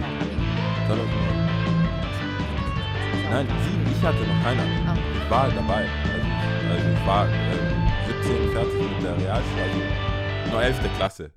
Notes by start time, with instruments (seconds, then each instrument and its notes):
0.00 picked electric bass D2, distorted electric guitar D3 A3 D4, crash
0.20 picked electric bass D2, distorted electric guitar D3 A3, snare, crash
0.38 picked electric bass A1, distorted electric guitar A2 E3 A3, kick, crash
0.56 picked electric bass A1, distorted electric guitar A2 E3 A3, overdriven electric guitar C5, crash
0.75 picked electric bass A1, distorted electric guitar A2 E3, overdriven electric guitar E5, crash
0.93 picked electric bass A1, distorted electric guitar A2 E3, snare, crash
0.97 overdriven electric guitar C5
1.11 picked electric bass A1, distorted electric guitar A2 E3 A3, overdriven electric guitar C5, kick, crash
1.21 kick
1.29 picked electric bass A1, distorted electric guitar A2 E3, overdriven electric guitar E5, kick, crash
1.47 picked electric bass A1, distorted electric guitar A2 E3 A3, overdriven electric guitar C5, crash
1.65 picked electric bass A1, distorted electric guitar A2 E3, overdriven electric guitar C5, snare, crash
1.84 picked electric bass F#1, distorted electric guitar A2 E3, overdriven electric guitar E5, kick, crash
2.02 picked electric bass G1, distorted electric guitar G2 D3 G3, overdriven electric guitar D5, kick, crash
2.21 picked electric bass G1, distorted electric guitar G2 D3, overdriven electric guitar B4, crash
2.39 picked electric bass D2, distorted electric guitar G2 D3 G3, snare, crash
2.57 picked electric bass G1, distorted electric guitar G2 D3, overdriven electric guitar C#5, kick, crash
2.67 kick
2.75 picked electric bass G1, distorted electric guitar G2 D3, overdriven electric guitar A4, kick, crash
2.94 picked electric bass G1, distorted electric guitar G2 D3 G3, overdriven electric guitar G4, crash
3.13 picked electric bass G1, distorted electric guitar G2 D3, overdriven electric guitar G4, snare, crash
3.32 distorted electric guitar G2 D3, snare
3.49 picked electric bass A1, distorted electric guitar A2 E3 A3, kick, crash
3.67 picked electric bass A1, distorted electric guitar A2 E3, crash
3.85 picked electric bass A1, distorted electric guitar A2 E3, snare, crash
4.03 picked electric bass A1, distorted electric guitar A2 E3 A3, overdriven electric guitar C#5, kick, crash
4.14 kick
4.22 picked electric bass A1, distorted electric guitar A2 E3, overdriven electric guitar A4, kick, crash
4.40 picked electric bass A1, distorted electric guitar A2 E3 A3, overdriven electric guitar G4, crash
4.58 picked electric bass A1, distorted electric guitar A2 E3, overdriven electric guitar A4, snare, crash
4.77 picked electric bass C#2, distorted electric guitar A2 E3, kick, crash
4.95 picked electric bass D2, distorted electric guitar D3 A3 D4, kick, crash
5.13 picked electric bass D2, distorted electric guitar D3 A3, overdriven electric guitar E5, crash
5.32 picked electric bass A1, distorted electric guitar D3 A3 D4, overdriven electric guitar D5, snare, crash
5.50 picked electric bass D2, distorted electric guitar D3 A3, overdriven electric guitar A5, kick, crash
5.59 kick
5.68 picked electric bass D2, distorted electric guitar D3 A3, overdriven electric guitar D5, kick, crash
5.86 picked electric bass D2, distorted electric guitar D3 A3 D4, overdriven electric guitar E5, crash
6.04 picked electric bass G#1, distorted electric guitar D3 A3, overdriven electric guitar D5, snare, crash
6.23 picked electric bass A1, distorted electric guitar A2 E3 A3, overdriven electric guitar A5, kick, crash
6.40 picked electric bass A1, distorted electric guitar A2 E3 A3, overdriven electric guitar C5, crash
6.60 picked electric bass A1, distorted electric guitar A2 E3, overdriven electric guitar E5, crash
6.77 picked electric bass A1, distorted electric guitar A2 E3, overdriven electric guitar C5, snare, crash
6.96 picked electric bass A1, distorted electric guitar A2 E3 A3, overdriven electric guitar A5, kick, crash
7.06 kick
7.14 picked electric bass A1, distorted electric guitar A2 E3, overdriven electric guitar C5, kick, crash
7.32 picked electric bass A1, distorted electric guitar A2 E3 A3, overdriven electric guitar E5, crash
7.50 picked electric bass A1, distorted electric guitar A2 E3, overdriven electric guitar C5, snare, crash
7.70 picked electric bass A1, distorted electric guitar A2 E3, overdriven electric guitar A5, kick, crash
7.86 picked electric bass G1, distorted electric guitar G2 D3 G3, overdriven electric guitar D5, kick, crash
8.06 picked electric bass G1, distorted electric guitar G2 D3, overdriven electric guitar G4, crash
8.24 picked electric bass D2, distorted electric guitar G2 D3 G3, snare, crash
8.42 picked electric bass G1, distorted electric guitar G2 D3, kick, crash
8.52 kick
8.60 picked electric bass G1, distorted electric guitar G2 D3, kick, snare
8.79 picked electric bass G1, distorted electric guitar G2 D3 G3, snare
8.97 picked electric bass G1, distorted electric guitar G2 D3, snare
9.15 distorted electric guitar G2 D3, snare
9.33 picked electric bass G1, distorted electric guitar G2 D3 G3, kick, crash
9.54 picked electric bass G1
9.58 overdriven electric guitar D5
9.72 picked electric bass G1, snare, crash
9.89 picked electric bass G1, distorted electric guitar G2 D3 G3, kick
9.93 overdriven electric guitar D5
10.08 picked electric bass G1, kick, crash
10.26 picked electric bass G1, overdriven electric guitar E5
10.45 picked electric bass G1, snare, crash
10.62 picked electric bass B1, overdriven electric guitar F#5, kick
10.79 picked electric bass G1, distorted electric guitar G2 D3, overdriven electric guitar F#5, kick, crash
10.83 distorted electric guitar G3
10.99 picked electric bass G1, overdriven electric guitar E5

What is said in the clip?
Abschied. dein Abi gemacht? 2009. Da warst du doch keine 16, 17. Ist ja auch Nein, egal. sie, okay. ich hatte noch kein Abi. Ah, okay. Ich war dabei. Also ich, also ich war ähm, 17 fertig mit der Realschule, also nur 11. Klasse.